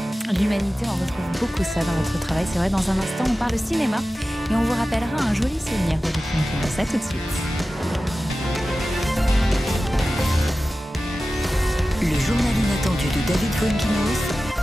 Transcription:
Already playing: clean electric guitar D2 A2 D3, cello A3
0.12 clean electric guitar D2 A2, open hi-hat
0.36 clean electric guitar D2 A2 D3, kick, open hi-hat
0.60 fingered electric bass C2, clean electric guitar D2 A2, kick, open hi-hat
0.84 clean electric guitar D2 A2, open hi-hat
0.89 cello C4
1.08 fingered electric bass F1, clean electric guitar D2 A2 D3, kick, open hi-hat
1.32 fingered electric bass D1, clean electric guitar D2 A2, cello D4, snare, open hi-hat
1.56 fingered electric bass G1, clean electric guitar D2 A2, cello E4, kick, open hi-hat
1.80 clean electric guitar D2 A2 D3, cello D4, open hi-hat
2.04 fingered electric bass D1, clean electric guitar D2 A2, open hi-hat
2.29 fingered electric bass D1, clean electric guitar D2 A2 D3, kick, open hi-hat
2.53 clean electric guitar D2 A2, open hi-hat
2.76 fingered electric bass D1, clean electric guitar D2 A2, cello F#3, open hi-hat
3.01 clean electric guitar D2 A2 D3, open hi-hat
3.25 fingered electric bass F1, cello A3, snare, open hi-hat
3.49 fingered electric bass D1, clean electric guitar D2 A2, kick, open hi-hat
3.71 clean electric guitar D2 A2 D3, cello A3, open hi-hat
3.97 clean electric guitar D2 A2, open hi-hat
4.18 cello D4, kick, open hi-hat
4.22 clean electric guitar D2 A2 D3
4.46 fingered electric bass C2, clean electric guitar D2 A2, kick, open hi-hat
4.70 clean electric guitar D2 A2, open hi-hat
4.94 fingered electric bass C2, clean electric guitar D2 A2 D3, kick, open hi-hat
5.18 clean electric guitar D2, snare, open hi-hat
5.42 fingered electric bass D1, clean electric guitar D2 A2, kick, open hi-hat
5.66 clean electric guitar D2 A2 D3, open hi-hat
5.91 clean electric guitar D2 A2, kick
6.03 snare
6.14 fingered electric bass D1, overdriven electric guitar D2 D3, clean electric guitar D2, kick, crash
6.38 open hi-hat
6.61 fingered electric bass D1, overdriven electric guitar D2, clean electric guitar A3, snare, open hi-hat
6.87 clean electric guitar D3, cello A3, open hi-hat
7.10 fingered electric bass F1, overdriven electric guitar F2 F3, clean electric guitar A2, cello D3, kick, open hi-hat
7.34 fingered electric bass D1, overdriven electric guitar D2 D3, cello E3, clean electric guitar A3, open hi-hat
7.59 clean electric guitar A2, cello F#3, snare, open hi-hat
7.83 clean electric guitar D3, open hi-hat
7.95 kick
8.07 clean electric guitar D2, cello E3, kick, open hi-hat
8.30 fingered electric bass C2, overdriven electric guitar C3 C4, cello D3, open hi-hat
8.55 cello F#3, clean electric guitar A3, snare, open hi-hat
8.78 fingered electric bass F1, overdriven electric guitar F2 F3, clean electric guitar D3, open hi-hat
9.03 fingered electric bass D1, overdriven electric guitar D2, clean electric guitar A2, cello A3, kick, open hi-hat
9.26 fingered electric bass G1, overdriven electric guitar G2 G3, clean electric guitar A3, open hi-hat
9.51 clean electric guitar A2, cello F#3, snare, open hi-hat
9.74 fingered electric bass D1, overdriven electric guitar D2, clean electric guitar D3, open hi-hat
9.87 kick
9.98 fingered electric bass D1, clean electric guitar D2, overdriven electric guitar D2 D3, kick, open hi-hat
10.24 open hi-hat
10.47 fingered electric bass D1, overdriven electric guitar D2, clean electric guitar A3, snare, open hi-hat
10.71 clean electric guitar D3, open hi-hat
10.95 fingered electric bass F1, overdriven electric guitar F2 F3, clean electric guitar A2, cello D4, kick, open hi-hat
11.19 fingered electric bass D1, overdriven electric guitar D2 D3, clean electric guitar A3, cello F#4, open hi-hat
11.43 clean electric guitar A2, snare, open hi-hat
11.67 clean electric guitar D3, open hi-hat
11.79 kick
11.91 clean electric guitar D2, cello A3, kick, open hi-hat
12.14 fingered electric bass C2, overdriven electric guitar C3 C4, cello D4, open hi-hat
12.38 clean electric guitar A3, snare, open hi-hat
12.62 fingered electric bass C2, overdriven electric guitar C3 C4, clean electric guitar D3, open hi-hat
12.86 clean electric guitar A2, kick, open hi-hat
13.10 fingered electric bass D1, overdriven electric guitar D2 D3, clean electric guitar A3, kick, open hi-hat
13.34 clean electric guitar A2, snare, open hi-hat
13.38 cello A3
13.58 clean electric guitar D3, cello E4, open hi-hat
13.70 kick
13.82 fingered electric bass D1, overdriven electric guitar D2 D3, clean electric guitar D2, cello D4, kick, open hi-hat
14.06 cello F#4, open hi-hat
14.29 fingered electric bass D1, overdriven electric guitar D2, clean electric guitar A3, cello D4, snare, open hi-hat

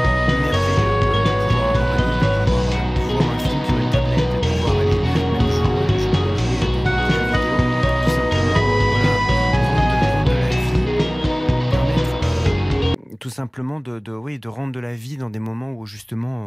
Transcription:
Already playing: overdriven electric guitar B2 D#3 F#3 B3 D#4 B4, string section F#3 B3 D#4, melodica D#5
0.04 picked electric bass B1, clean electric guitar C#5, kick, snare, ride
0.16 overdriven electric guitar F#3 B3 D#4 B4
0.28 clean electric guitar B4, snare, ride
0.52 picked electric bass F#1, clean electric guitar A#4, melodica C#5, open hi-hat, ride
0.75 picked electric bass G#1, overdriven electric guitar G#2 D#3 F#3 B3 D#4 B4, string section D#3 G#3 F#4, clean electric guitar G#4, kick, hi-hat pedal, ride
1.02 kick, ride
1.13 picked electric bass G#1, overdriven electric guitar F#3 B3 D#4 B4, clean electric guitar A#4
1.25 clean electric guitar B4, snare, ride
1.50 picked electric bass A#1, overdriven electric guitar F#3 B3 D#4 B4, clean electric guitar C#5, kick, ride
1.75 picked electric bass B1, melodica B4, kick, ride
1.87 overdriven electric guitar G#2 D#3 F#3 B3 D#4 B4
1.98 picked electric bass A#1, clean electric guitar D#5, kick, snare, ride
2.11 overdriven electric guitar F#3 B3 D#4 B4
2.22 picked electric bass G#1, clean electric guitar C#5, snare, ride
2.47 picked electric bass B1, overdriven electric guitar B2 D#3 F#3 B3 D#4 B4, string section B3 D#4, clean electric guitar B4, kick, open hi-hat, ride
2.72 clean electric guitar F#4, hi-hat pedal, ride
2.96 kick, ride
3.09 overdriven electric guitar F#3 B3 D#4 B4, clean electric guitar G#4
3.20 clean electric guitar A#4, snare, ride
3.45 overdriven electric guitar F#3 B3 D#4 B4, clean electric guitar B4, kick, ride
3.69 picked electric bass B2, kick, ride
3.82 overdriven electric guitar B2 D#3 F#3 B3 D#4 B4
3.93 picked electric bass B1, clean electric guitar C#5, kick, snare, ride
4.06 overdriven electric guitar F#3 B3 D#4 B4
4.17 clean electric guitar B4, snare, ride
4.42 picked electric bass E1, clean electric guitar A#4, open hi-hat, ride
4.66 picked electric bass F#1, string section D#3 A#3 C#4 F#4, overdriven electric guitar F#3 C#4 D#4 A#4, clean electric guitar G#4, kick, hi-hat pedal, ride
4.91 kick, ride
5.03 picked electric bass E1, overdriven electric guitar C#4 D#4 A#4, clean electric guitar F#4
5.15 clean electric guitar A#4, snare, ride
5.39 picked electric bass E1, overdriven electric guitar F#3 C#4 D#4 A#4, clean electric guitar G#4, kick, ride
5.65 picked electric bass F#1, kick, ride
5.76 overdriven electric guitar F#3 C#4 D#4 A#4
5.89 picked electric bass G#1, clean electric guitar F#4, kick, ride
6.01 overdriven electric guitar C#4 D#4 A#4
6.13 picked electric bass F#1, clean electric guitar G#4, snare, ride
6.37 picked electric bass A#1, clean electric guitar F#4, open hi-hat, ride
6.61 picked electric bass B1, overdriven electric guitar B2 D#3 F#3 B3 D#4 B4, string section B3 D#4, clean electric guitar F#4, kick, hi-hat pedal, ride
6.85 violin section F#4, melodica F#5, kick, ride
6.98 overdriven electric guitar F#3 B3 D#4 B4, clean electric guitar G#4
7.09 clean electric guitar A#4, snare, ride
7.33 overdriven electric guitar F#3 B3 D#4, violin section D#4, clean electric guitar B4, melodica D#5, kick, ride
7.37 overdriven electric guitar B4
7.59 picked electric bass B2, kick, ride
7.72 overdriven electric guitar B2 D#3 F#3 B3 D#4 B4
7.83 picked electric bass B1, clean electric guitar C#5, kick, snare, ride
7.96 overdriven electric guitar F#3 B3 D#4 B4
8.07 clean electric guitar B4, snare, ride
8.31 picked electric bass F#1, clean electric guitar A#4, open hi-hat, ride
8.55 picked electric bass G#1, overdriven electric guitar G#2 D#3 F#3 B3 D#4 B4, string section D#3 G#3 B3 F#4, clean electric guitar G#4, violin section B4, melodica B5, kick, hi-hat pedal, ride
8.80 kick, ride
8.92 picked electric bass G#1, overdriven electric guitar F#3 B3 D#4 B4, clean electric guitar A#4
9.04 clean electric guitar B4, snare, ride
9.29 picked electric bass A#1, overdriven electric guitar F#3 B3 D#4 B4, clean electric guitar C#5, kick, ride
9.53 picked electric bass B1, violin section G#4, melodica G#5, kick, ride
9.65 overdriven electric guitar G#2 D#3 F#3 B3 D#4 B4
9.78 picked electric bass A#1, clean electric guitar D#5, kick, snare, ride
9.89 overdriven electric guitar F#3 B3 D#4 B4
10.01 picked electric bass G#1, clean electric guitar C#5, snare, ride
10.26 picked electric bass B1, overdriven electric guitar B2 D#3 F#3 B3 D#4 B4, string section B3 D#4, clean electric guitar B4, kick, crash
10.50 clean electric guitar F#4, hi-hat pedal, ride
10.75 kick, ride
10.86 overdriven electric guitar F#3 B3 D#4 B4, clean electric guitar G#4
10.99 clean electric guitar A#4, snare, ride
11.24 overdriven electric guitar F#3 B3 D#4 B4, clean electric guitar B4, kick, ride
11.49 picked electric bass B2, kick, ride
11.60 overdriven electric guitar B2 D#3 F#3 B3 D#4 B4
11.72 picked electric bass B1, clean electric guitar C#5, kick, snare, ride
11.85 overdriven electric guitar F#3 B3 D#4 B4
11.97 clean electric guitar B4, snare, ride
12.21 picked electric bass E1, clean electric guitar A#4, open hi-hat, ride
12.44 picked electric bass F#1, string section D#3 F#3 A#3 C#4 F#4, overdriven electric guitar F#3 C#4 D#4 A#4, clean electric guitar G#4, kick, hi-hat pedal, ride
12.70 kick, ride
12.82 picked electric bass E1, overdriven electric guitar C#4 D#4 A#4, clean electric guitar A#4

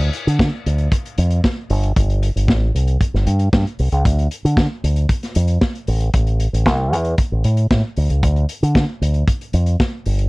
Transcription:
0.01 closed hi-hat
0.13 closed hi-hat
0.27 fingered electric bass D3, closed hi-hat
0.39 kick, snare
0.66 fingered electric bass D2, closed hi-hat
0.78 closed hi-hat
0.92 kick, closed hi-hat
1.06 closed hi-hat
1.18 fingered electric bass F2, closed hi-hat
1.30 closed hi-hat
1.44 kick, snare
1.70 fingered electric bass G1, open hi-hat
1.83 closed hi-hat
1.96 fingered electric bass G1, kick, closed hi-hat
2.10 closed hi-hat
2.23 closed hi-hat
2.36 fingered electric bass G1, closed hi-hat
2.48 fingered electric bass A1, kick, snare
2.75 fingered electric bass C2, closed hi-hat
2.87 closed hi-hat
3.01 kick, closed hi-hat
3.14 fingered electric bass G1, snare
3.27 fingered electric bass G2, closed hi-hat
3.39 closed hi-hat
3.53 fingered electric bass G2, kick, snare
3.67 closed hi-hat
3.79 fingered electric bass C2, open hi-hat
3.92 fingered electric bass C#2, closed hi-hat
4.05 fingered electric bass D2, kick, closed hi-hat
4.19 closed hi-hat
4.31 closed hi-hat
4.45 fingered electric bass D3, closed hi-hat
4.57 kick, snare
4.84 fingered electric bass D2, closed hi-hat
4.96 closed hi-hat
5.09 kick, closed hi-hat
5.23 snare, closed hi-hat
5.35 fingered electric bass F2, closed hi-hat
5.48 closed hi-hat
5.61 kick, snare
5.75 closed hi-hat
5.87 fingered electric bass A1, open hi-hat
6.00 closed hi-hat
6.14 fingered electric bass A1, kick, closed hi-hat
6.27 closed hi-hat
6.40 closed hi-hat
6.53 fingered electric bass A1, closed hi-hat
6.66 fingered electric bass C2, kick, snare
6.93 fingered electric bass E2, closed hi-hat
7.04 closed hi-hat
7.18 kick, closed hi-hat
7.32 fingered electric bass A1
7.44 fingered electric bass A2, closed hi-hat
7.57 closed hi-hat
7.71 fingered electric bass A2, kick, snare
7.96 fingered electric bass D2, open hi-hat
8.10 fingered electric bass C#2, closed hi-hat
8.23 fingered electric bass D2, kick, closed hi-hat
8.36 closed hi-hat
8.49 closed hi-hat
8.63 fingered electric bass D3, closed hi-hat
8.75 kick, snare
9.01 fingered electric bass D2, closed hi-hat
9.14 closed hi-hat
9.28 kick, closed hi-hat
9.41 closed hi-hat
9.53 fingered electric bass F2, closed hi-hat
9.66 closed hi-hat
9.80 kick, snare
10.06 fingered electric bass G1, open hi-hat
10.19 closed hi-hat

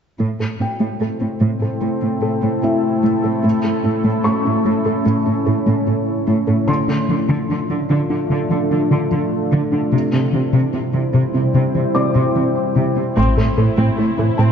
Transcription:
0.19 cello section A2, ambient pad A3 C4 E4 A4, synth arpeggio sound A3
0.40 cello section A2, synth arpeggio sound A4
0.59 cello section A2, synth arpeggio sound C4, felt piano G5
0.80 cello section A2, synth arpeggio sound A3
1.00 cello section A2, synth arpeggio sound A4
1.21 cello section A2, synth arpeggio sound C4
1.40 cello section A2, synth arpeggio sound A3
1.61 cello section A2, synth arpeggio sound A4
1.81 cello section A2, synth arpeggio sound A3
2.01 cello section A2, synth arpeggio sound C4
2.22 cello section A2, synth arpeggio sound A4
2.42 cello section A2, synth arpeggio sound A3
2.62 cello section A2, synth arpeggio sound C4, felt piano E4 E5
3.03 cello section A2, synth arpeggio sound A3
3.24 cello section A2, synth arpeggio sound A4
3.43 cello section A2, synth arpeggio sound A3, ambient pad C#4
3.64 cello section A2, synth arpeggio sound A4
3.84 cello section A2, synth arpeggio sound C#4
4.04 cello section A2, synth arpeggio sound A3
4.24 cello section A2, synth arpeggio sound A4, felt piano C#6
4.45 cello section A2, synth arpeggio sound C#4
4.65 cello section A2, synth arpeggio sound A3
4.86 cello section A2, synth arpeggio sound A4
5.06 cello section A2, synth arpeggio sound A3
5.26 cello section A2, synth arpeggio sound C#4
5.46 cello section A2, synth arpeggio sound A4
5.66 cello section A2, synth arpeggio sound A3
5.87 cello section A2, synth arpeggio sound C#4
6.27 cello section A2, synth arpeggio sound A3
6.47 cello section A2, synth arpeggio sound A4
6.68 cello section D3, synth arpeggio sound D3, ambient pad A3 D4 F4 A4, felt piano C6
6.88 cello section D3, synth arpeggio sound D4
7.09 cello section D3, synth arpeggio sound F3
7.29 synth arpeggio sound D3, cello section D3
7.49 cello section D3, synth arpeggio sound D4
7.70 cello section D3, synth arpeggio sound F3
7.90 synth arpeggio sound D3, cello section D3
8.10 cello section D3, synth arpeggio sound D4
8.30 synth arpeggio sound D3, cello section D3
8.50 cello section D3, synth arpeggio sound F3
8.70 cello section D3, synth arpeggio sound D4
8.91 synth arpeggio sound D3, cello section D3
9.11 cello section D3, synth arpeggio sound F3
9.52 synth arpeggio sound D3, cello section D3
9.72 cello section D3, synth arpeggio sound D4
9.92 synth arpeggio sound C3, cello section C3, ambient pad G3 C4 E4 C5
10.12 cello section C3, synth arpeggio sound C4
10.33 cello section C3, synth arpeggio sound E3
10.53 synth arpeggio sound C3, cello section C3
10.73 cello section C3, synth arpeggio sound C4
10.93 cello section C3, synth arpeggio sound E3
11.14 cello section C3, synth arpeggio sound C3
11.34 cello section C3, synth arpeggio sound C4
11.54 synth arpeggio sound C3, cello section C3
11.75 cello section C3, synth arpeggio sound E3
11.95 cello section C3, synth arpeggio sound C4, felt piano D5 D6
12.15 cello section C3, synth arpeggio sound C3
12.36 cello section C3, synth arpeggio sound E3
12.76 synth arpeggio sound C3, cello section C3
12.96 cello section C3, synth arpeggio sound C4
13.16 analog synth bass A2, cello section A2, synth arpeggio sound A3, ambient pad A3 C4 E4 A4, viola section C4 E4, felt piano C5 C6, taiko
13.37 analog synth bass A2, cello section A2, viola section A3, synth arpeggio sound A4
13.57 analog synth bass A2, cello section A2, viola section E3, synth arpeggio sound A4
13.77 cello section A2, analog synth bass A2, synth arpeggio sound A3, viola section C4
13.97 cello section A2, viola section A3, analog synth bass A3, synth arpeggio sound E4
14.18 cello section A2, analog synth bass A2, viola section E3, synth arpeggio sound A4
14.37 analog synth bass A2, cello section A2, synth arpeggio sound A3, viola section C4, felt piano A5

